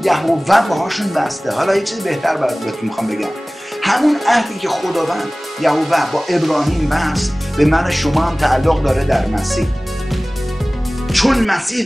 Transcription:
Already playing: F#1 A3 C#4 F#4 E6, riser
0.03 C#4, open hi-hat, cabasa
0.16 C#4, closed hi-hat, cabasa
0.28 G#4, kick, closed hi-hat, cabasa
0.40 C#4, closed hi-hat
0.52 C#4, open hi-hat, cabasa
0.65 A4, closed hi-hat, cabasa
0.77 A4, kick, closed hi-hat, cabasa
0.90 C#4, cabasa
1.01 C#4, open hi-hat, cabasa
1.14 C#4, closed hi-hat, cabasa
1.26 G#4, kick, closed hi-hat, cabasa
1.39 C#4, cabasa
1.51 C#4, open hi-hat, cabasa
1.63 A4, closed hi-hat, cabasa
1.75 A4, kick, closed hi-hat, cabasa
1.88 C#4
2.00 C#4, open hi-hat, cabasa
2.13 C#4, closed hi-hat, cabasa
2.24 G#4, kick, closed hi-hat, cabasa
2.37 C#4, closed hi-hat
2.49 C#4, open hi-hat, cabasa
2.62 A4, closed hi-hat, cabasa
2.73 E1 E3 E4 G#4 B4, kick, closed hi-hat, cabasa
2.86 C#4, cabasa
2.98 C#4, kick, open hi-hat, cabasa
3.11 C#4, closed hi-hat, cabasa
3.23 G#4, kick, closed hi-hat, cabasa
3.35 C#4, cabasa
3.47 C#4, kick, open hi-hat, cabasa
3.60 C#4, closed hi-hat, cabasa
3.72 G#4, kick, closed hi-hat, cabasa
3.85 C#4
3.96 C#4, kick, open hi-hat, cabasa
4.09 C#4, closed hi-hat, cabasa
4.21 G#4, kick, closed hi-hat, cabasa
4.34 C#4, closed hi-hat
4.46 C#4, kick, open hi-hat, cabasa
4.58 C#4, closed hi-hat, cabasa
4.70 G#4, kick, closed hi-hat, cabasa
4.83 C#4, kick, closed hi-hat, cabasa
4.95 G#4, kick, open hi-hat, cabasa
5.07 C#4, kick, closed hi-hat, cabasa
5.19 G#4, kick, closed hi-hat, cabasa
5.32 C#4, kick, closed hi-hat, cabasa
5.44 G#4, kick, open hi-hat, cabasa
5.57 C#4, kick, closed hi-hat, cabasa
5.68 G#4, kick, closed hi-hat, cabasa
5.81 C#4, kick, open hi-hat, cabasa
5.93 G#4, kick, open hi-hat, cabasa
6.06 C#4, kick, closed hi-hat, cabasa
6.42 snare
6.67 F#1 A3 C#4 F#4 A4, kick, closed hi-hat, crash, cabasa
6.80 C#4, cross-stick
6.91 C#4, open hi-hat, cabasa
7.04 C#4, closed hi-hat, cabasa
7.16 G#4, kick, snare, closed hi-hat, cabasa
7.29 C#4, closed hi-hat
7.41 C#4, open hi-hat, cabasa
7.53 A4, closed hi-hat, cabasa
7.65 C#4, kick, closed hi-hat, cabasa
7.78 C#4
7.90 A4, open hi-hat, cabasa
8.03 C#4, closed hi-hat, cabasa
8.14 C#4, kick, snare, closed hi-hat, cabasa
8.27 G#4, closed hi-hat
8.39 C#4, open hi-hat, cabasa
8.52 C#4, cross-stick, closed hi-hat, cabasa
8.64 B3 C#5, kick, closed hi-hat, cabasa
8.77 F#4, cross-stick
8.88 F#4, kick, open hi-hat, cabasa
9.01 F#4, closed hi-hat, cabasa
9.13 B4, kick, snare, closed hi-hat, cabasa
9.26 F#4, closed hi-hat
9.37 F#4, open hi-hat, cabasa
9.50 C#5, closed hi-hat, cabasa
9.62 F#4, kick, snare, closed hi-hat, cabasa
9.75 F#4
9.87 C#5, open hi-hat, cabasa
9.99 F#4, closed hi-hat, cabasa
10.11 F#4, kick, snare, closed hi-hat, cabasa
10.24 B4, closed hi-hat
10.36 F#4, open hi-hat, cabasa
10.49 F#4, closed hi-hat, cabasa
10.60 E1 E3 E4 G#4 B4, kick, closed hi-hat, cabasa
10.73 B3, cross-stick
10.85 B3, open hi-hat, cabasa
10.98 B3, closed hi-hat, cabasa
11.09 F#4, kick, snare, closed hi-hat, cabasa
11.22 B3, closed hi-hat
11.34 B3, open hi-hat, cabasa

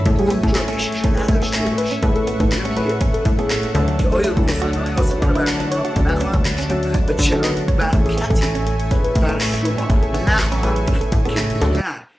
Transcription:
0.05 A2 A3 C#4 E4 G#4 A4 E5 G#5 C#6, kick, closed hi-hat
0.19 G#4, muted clean electric guitar stroke, closed hi-hat
0.30 B3, closed hi-hat
0.43 A2 A3 C#4 E4 A4 G#5, kick, closed hi-hat
0.55 muted clean electric guitar stroke, snare, clap, closed hi-hat
0.68 C#4, closed hi-hat
0.79 A3, closed hi-hat
0.92 closed hi-hat
1.04 A3 C#4 E4 G#4 A4, kick, closed hi-hat
1.17 B4, muted clean electric guitar stroke, closed hi-hat
1.28 A2, kick, closed hi-hat
1.42 B3 A4, closed hi-hat
1.53 snare, clap, closed hi-hat
1.67 A3, closed hi-hat
1.78 B4, muted clean electric guitar stroke, closed hi-hat
1.91 C#4, closed hi-hat
2.02 A2 A3 C#4 E4 G#4 B4 F#5, kick, closed hi-hat
2.16 A4, muted clean electric guitar stroke, closed hi-hat
2.27 B3, closed hi-hat
2.40 A2 B4, kick, closed hi-hat
2.52 muted clean electric guitar stroke, snare, clap, closed hi-hat
2.65 C#4, closed hi-hat
2.76 A3 C#4 E4 G#4 B4, closed hi-hat
2.89 closed hi-hat
3.01 C#4, kick, closed hi-hat
3.14 A4, muted clean electric guitar stroke, closed hi-hat
3.25 A2, kick, closed hi-hat
3.38 A3 B3 C#4 E4 G#4 A4, closed hi-hat
3.50 A3, snare, clap, closed hi-hat
3.63 closed hi-hat
3.74 D2 F#3 A3 D4 F#4 A4 F#5 A5, muted clean electric guitar stroke, closed hi-hat
3.88 A3, closed hi-hat
3.99 D4, kick, closed hi-hat
4.12 A4, muted clean electric guitar stroke, closed hi-hat
4.24 E4, closed hi-hat
4.37 D2 F#3 A3 D4 F#4 A4 B4, kick, closed hi-hat
4.48 muted clean electric guitar stroke, snare, clap, closed hi-hat
4.62 F#4, closed hi-hat
4.73 D4, closed hi-hat
4.86 closed hi-hat
4.97 F#3 A3 D4 F#4 B4, kick, closed hi-hat
5.11 C#5, muted clean electric guitar stroke, closed hi-hat
5.22 D3, kick, closed hi-hat
5.35 E4 B4, closed hi-hat
5.47 snare, clap, closed hi-hat
5.60 D4, closed hi-hat
5.71 C#5, muted clean electric guitar stroke, closed hi-hat
5.85 F#4, closed hi-hat
5.96 D2 F#3 A3 D4 F#4 A4, kick, closed hi-hat
6.09 B4, muted clean electric guitar stroke, closed hi-hat
6.21 C#4, closed hi-hat
6.34 D2 C#5, kick, closed hi-hat
6.45 muted clean electric guitar stroke, snare, clap, closed hi-hat
6.58 C#4, closed hi-hat
6.70 F#3 A3 C#4 D4 F#4 A4, closed hi-hat
6.83 closed hi-hat
6.94 D4, kick, closed hi-hat
7.08 B4, muted clean electric guitar stroke, closed hi-hat
7.19 D3, kick, closed hi-hat
7.32 F#3 A3 C#4 D4 F#4 A4, closed hi-hat
7.44 B3 B4, snare, clap, closed hi-hat
7.57 closed hi-hat
7.68 C#5, muted clean electric guitar stroke, kick, closed hi-hat
7.81 A3, closed hi-hat
7.93 A1 A3 C#4 E4 G#4 A4 E5 G#5 C#6, kick, closed hi-hat
8.06 G#4, muted clean electric guitar stroke, closed hi-hat
8.17 B3, closed hi-hat
8.30 A1 A3 C#4 E4 A4 G#5, kick, closed hi-hat
8.42 muted clean electric guitar stroke, snare, clap, closed hi-hat
8.55 C#4, closed hi-hat
8.67 A3, closed hi-hat
8.80 closed hi-hat
8.91 A3 C#4 E4 G#4 B4, kick, closed hi-hat
9.04 B4, muted clean electric guitar stroke, closed hi-hat
9.15 A2, kick, closed hi-hat
9.29 B3 A4, closed hi-hat
9.41 snare, clap, closed hi-hat
9.54 A3, closed hi-hat
9.65 B4, muted clean electric guitar stroke, closed hi-hat
9.78 C#4, closed hi-hat
9.89 A1 A3 C#4 E4 G#4 A4 G#5, kick, closed hi-hat
10.03 A4, muted clean electric guitar stroke, closed hi-hat
10.14 B3, closed hi-hat
10.27 A1 B4, kick, closed hi-hat
10.39 muted clean electric guitar stroke, snare, clap, closed hi-hat
10.52 C#4, closed hi-hat
10.63 A3 C#4 E4 G#4 B4, closed hi-hat
10.76 closed hi-hat
10.88 C#4, kick, closed hi-hat
11.01 A4, muted clean electric guitar stroke, closed hi-hat
11.12 A2, kick, closed hi-hat
11.25 A3 B3 C#4 E4 G#4 A4, closed hi-hat
11.37 A3, snare, clap, closed hi-hat
11.50 closed hi-hat
11.61 D2 F#3 A3 D4 F#4 A4 D5 F#5, muted clean electric guitar stroke, closed hi-hat
11.75 A3, closed hi-hat

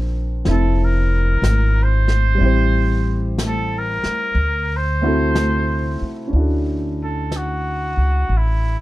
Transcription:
Already playing: A#1 A#3 C4 D4 F4 C5
0.45 F1 C4 E4, brush sweep, snare
0.51 A4
0.85 A#4
1.42 G#1, brush sweep, snare, hi-hat pedal
1.83 C5
2.08 snare
2.35 G3 C4
2.41 A1 E4 G4, brush sweep
2.46 C5
3.38 brush sweep, snare, hi-hat pedal
3.45 A4
3.79 A#4
4.03 muted upright bass stroke, snare
4.35 D2, brush sweep
4.76 C5
5.02 A3 C4 E4 F#4 A4
5.35 brush sweep, snare, hi-hat pedal
6.02 muted upright bass stroke
6.28 C#4 D4
6.33 D2 E4 F#4, brush sweep
6.39 A4
7.03 A4
7.32 brush sweep, snare, hi-hat pedal
7.37 F#4
7.97 C#2
8.29 A1, brush sweep
8.37 E4

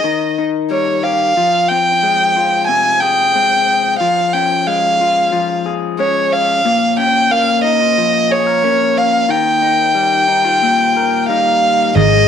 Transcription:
Already playing: D#5
0.04 D#3
0.38 D#4
0.71 G3 C#5
1.03 G4 F5
1.37 F3
1.68 C4 G5
2.03 G#3
2.37 F4
2.67 C3 G#5
3.00 G#4 G5
3.35 G#3 C4
3.99 F3 F5
4.33 C#4 G5
4.67 G#3 F5
5.01 F4
5.32 F3
5.66 G#4
5.99 G#3 C#4 C#5
6.32 F5
6.65 A#2
6.98 C#4 G5
7.31 A#3 F5
7.64 D#4 D#5
7.81 F4
7.98 F3
8.30 G#4 C#5
8.46 A#4
8.63 A#3 C#4
8.98 F5
9.29 D#3 G5
9.62 D#4
9.95 G3
10.28 D#4
10.45 F4
10.62 A#2
10.96 A#4
11.29 G3 D#4 F5
11.95 G#1 G#2 D#3 D#4 G#4 D#5

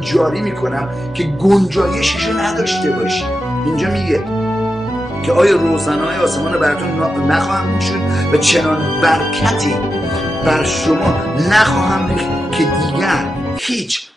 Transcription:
Already playing: F#4
0.01 B1 B2 F#3 B3 D4 B4 D5
0.46 F#4
0.89 D4
1.09 C#4
1.32 D4
1.73 C#2 C#3 C#4 C#5 C#6
2.04 D3 D4 D5 D6
2.15 E2 E3 E4 E5 E6
2.57 F#2 F#3 F#4 F#5 F#6
3.21 C#2 C#3 C#4 C#5 C#6
3.41 B1 B2 B3 B4 B5
3.72 A2 A3 A4 A5
3.82 F#1 F#2 F#3 F#4 F#5
4.14 G2 G3 G4 G5
4.24 A1 A2 A3 A4 A5
4.87 B1 B2 B3 B4 B5
5.08 G1 G2 E3 G3 B3 C#4 E4 G4 B4 E5 C#6
5.19 E4 G4
5.27 G4 B4
5.39 D4 E4 G4 D6
5.48 G1 G2 E4 G4 B4 E6
5.61 E4 G4
5.71 G4 B4
5.80 E4 G4
5.89 G1 G2 C#4 G4 C#5 G6
6.01 E4 B4
6.11 C#4 C#5
6.21 E4 B4
6.31 G1 G2 C#4 C#5
6.42 E4 B4
6.52 C#4 E4 C#5 E6
6.64 E4 B4
6.72 F#1 F#2 F#3 C#4 A#4 C#5 F#5 C#6
6.84 F#4 A#4
6.96 A#4 C#5
7.04 A#3 F#4 A#4 A#5
7.14 F#1 F#2 F#3 A#4 C#5 F#5
7.25 F#4 A#4
7.35 A#4 C#5
7.44 G3 F#4 A#4 G5
7.54 F#1 F#2 A#3 A#4 C#5 A#5
7.65 F#4 A#4
7.75 A#4 C#5
7.87 F#4 A#4
7.95 F#1 F#2 A#4 C#5
8.07 F#4 A#4
8.16 C#4 A#4 C#5 C#6
8.28 F#4 A#4
8.36 G1 G2 D3 G3 B3 D4 B4 G5 D6
8.48 G2 B3 G4
8.58 G1 G2 G3 D4
8.69 G2 B3 G4
8.77 G1 G2 G3 B3 G4 B4 G6
8.81 D4
8.98 G1 G2 G3 D4
9.10 G2 D4 B4
9.18 G1 G2 G3 B3 G4 G6
9.40 G1 G2 D4 B4
9.50 G2 B3 G4 A4 A6
9.59 G1 G2 G3 B3 D4 B4 B6
9.70 G2 D4 B4
9.80 G1 G2 B3 G4
9.91 G2 G3 D4 G4 G6
10.00 E1 E2 E3 G3 C#4 G4 C#5 E5 G6
10.12 E2 G3 G4
10.21 E1 E2 G3 E4
10.33 E2 G3 G4
10.40 E1 E2 C#4 F#4 C#5 F#6
10.63 E1 E2 G3 E4
10.73 E2 C#4 C#5
10.82 E1 E2 G3 C#4 E4 G4 E6
11.04 E1 E2 C#4 C#5
11.14 E2 G3 G4
11.25 E1 E2 G3 E4
11.34 E2 C#4 C#5
11.45 E1 E2 G3 G4
11.56 E2 G3 E4
11.65 F1 F2 F3 G#3 C#4 B4 C#5 G#5 C#6
11.76 F2 B3 B4
11.87 F1 F2 G#3 G#4
11.97 F2 B3 D#4 B4 D#6
12.07 F1 F2 F3 G#3 C#4 F4 B4 C#5 G#5 F6
12.29 F1 F2 G#3 G#4
12.40 F2 C#4 C#5
12.49 F1 F2 F3 G#3 B3 C#4 G#4 B4 G#5 G#6
12.70 F1 F2 C#4 C#5
12.81 F2 B3 B4
12.91 F1 F2 F3 G#3 C#4 G#4 B4 G#5 C#6
13.01 F2 C#4 C#5
13.13 F1 F2 B3 B4
13.23 F2 G#3 B3 G#4 B5
13.34 F#1 F#2 F#3 B3 C#4 C#5 F#5 B5
13.42 F#2 A#3 A#4
13.50 F#2

